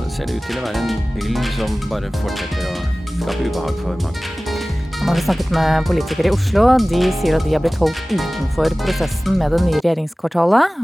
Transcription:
Already playing: G#3 C4 D#4 F4 G#4
0.04 F1, tambourine
0.28 C2, kick, open hi-hat, tambourine
0.42 A#4, closed hi-hat, tambourine
0.51 A#4, clap, tambourine
0.65 snare, closed hi-hat
0.74 G#1 G#3 C4 D#4 F4 G#4 A#4, open hi-hat, tambourine
0.89 snare, closed hi-hat, tambourine
0.97 F1, kick, tambourine
1.21 open hi-hat, tambourine, high woodblock
1.35 G#3 C4 D#4 F4 G#4 C5, closed hi-hat, tambourine
1.44 clap, tambourine
1.59 clap, closed hi-hat
1.67 F1, kick, open hi-hat, tambourine
1.82 closed hi-hat, tambourine, high woodblock
1.91 F1, tambourine
2.14 C2 G#3 C4 D#4 F4 C5, kick, open hi-hat, tambourine
2.28 G#3 C4 D#4 F4 G#4 C5, closed hi-hat, tambourine
2.37 C5, clap, tambourine
2.51 D#5, kick, snare, closed hi-hat
2.60 G#1, open hi-hat, tambourine
2.75 snare, closed hi-hat, tambourine
2.83 A#1, kick, tambourine
3.07 open hi-hat, tambourine, high woodblock
3.21 G#3 A#3 D4 F4 G#4, closed hi-hat, tambourine
3.30 clap, tambourine
3.45 closed hi-hat
3.53 A#1, open hi-hat, tambourine
3.68 kick, closed hi-hat, tambourine, high woodblock
3.76 A#1, tambourine
4.00 F2, kick, open hi-hat, tambourine
4.15 A#4, closed hi-hat, tambourine
4.23 A#4, clap, tambourine
4.38 snare, closed hi-hat
4.46 D2 G#3 A#3 D4 F4 G#4 A#4, open hi-hat, tambourine
4.61 snare, closed hi-hat, tambourine
4.69 G1, kick, tambourine
4.93 A#4, open hi-hat, tambourine, high woodblock
5.07 G3 A#3 D4 F4 G4, closed hi-hat, tambourine
5.16 clap, tambourine
5.31 clap, closed hi-hat
5.39 G1, kick, open hi-hat, tambourine
5.53 A#4, closed hi-hat, tambourine, high woodblock
5.62 G1, tambourine
5.86 D2 G3 A#3 D4 F4 C5, kick, open hi-hat, tambourine
6.00 G3 A#3 D4 F4 G4, closed hi-hat, tambourine
6.09 clap, tambourine
6.24 G1, kick, snare, closed hi-hat
6.32 G2, open hi-hat, tambourine
6.47 D2, snare, closed hi-hat, tambourine
6.55 F1, kick, tambourine
6.79 open hi-hat, tambourine, high woodblock
6.93 G#3 C4 D#4 F4 G#4, closed hi-hat, tambourine
7.02 clap, tambourine
7.17 closed hi-hat
7.25 F1, open hi-hat, tambourine
7.40 kick, closed hi-hat, tambourine, high woodblock
7.49 F1, tambourine
7.72 C2, kick, open hi-hat, tambourine
7.86 A#4, closed hi-hat, tambourine
7.95 A#4, clap, tambourine
8.10 snare, closed hi-hat
8.18 G#1 G#3 C4 D#4 F4 G#4 A#4, open hi-hat, tambourine
8.33 snare, closed hi-hat, tambourine
8.41 F1, kick, tambourine
8.65 open hi-hat, tambourine, high woodblock
8.79 G#3 C4 D#4 F4 G#4 C5, closed hi-hat, tambourine
8.88 clap, tambourine
9.02 clap, closed hi-hat
9.11 F1, kick, open hi-hat, tambourine
9.26 closed hi-hat, tambourine, high woodblock
9.34 F1, tambourine
9.58 C2 G#3 C4 D#4 F4 C5, kick, open hi-hat, tambourine
9.72 G#3 C4 D#4 F4 G#4 C5, closed hi-hat, tambourine

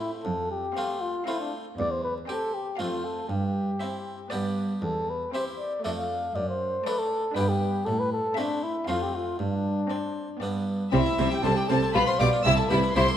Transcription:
Already playing: A2 A3 C4 E4 E5 C6
0.00 E4
0.24 F2 A4
0.51 G4
0.75 A3 C4 F4 F5 C6
1.01 F4
1.26 A3 C4 E4 F4 F5 C6
1.40 D4
1.78 E2 D5
1.91 C5
2.03 B4
2.28 C4 G4 A4 G5 C6
2.54 G4
2.78 F2 A3 C4 F4 F5 A5
3.05 A4
3.29 G2 G4
3.80 C4 E4 E5 G5
4.31 G2 B3 D4 G4 D5 G5
4.82 E2 A4
5.10 B4
5.33 C4 E4 G4 C5 E5 G5
5.59 D5
5.84 F2 A3 D4 A4 D5 E5 A5
5.97 F5
6.35 F#2 D5
6.49 C5
6.85 A3 D4 A4 B4 D5 A5
6.99 A4
7.35 G2 B3 D4 G4 B4 G5 B5
7.49 G4
7.85 A2 A4
8.00 B4
8.12 A4
8.36 A3 C4 D4 E4 E5 A5
8.63 E4
8.88 F2 A3 C4 F4 F5 A5
9.02 G4
9.15 F4
9.39 G2 D4
9.89 C4 D5 G5
10.41 G2 B3 D4 D5 G5
10.92 C2 C3 G3 C4 E4 E5
11.06 E4
11.18 C2 C3 G3 C4 C5
11.31 E4 G4 G5
11.44 C2 C3 G3 C4 A4 C5 A5
11.56 G4 D5 G5
11.69 C2 C3 G3 C4 A4 C5 A5
11.83 C4
11.94 B1 B2 G3 F4 B4 B5
12.07 F4 C5 C6
12.19 B1 B2 G3 F4 G4 D5 D6
12.33 F4
12.45 C2 C3 G3 E4 E5 E6
12.57 E4 A4 A5
12.69 C2 C3 G3 E4 G4 B4 B5
12.84 E4
12.95 C2 C3 G3 E4 G4 C5 C6
13.08 A4

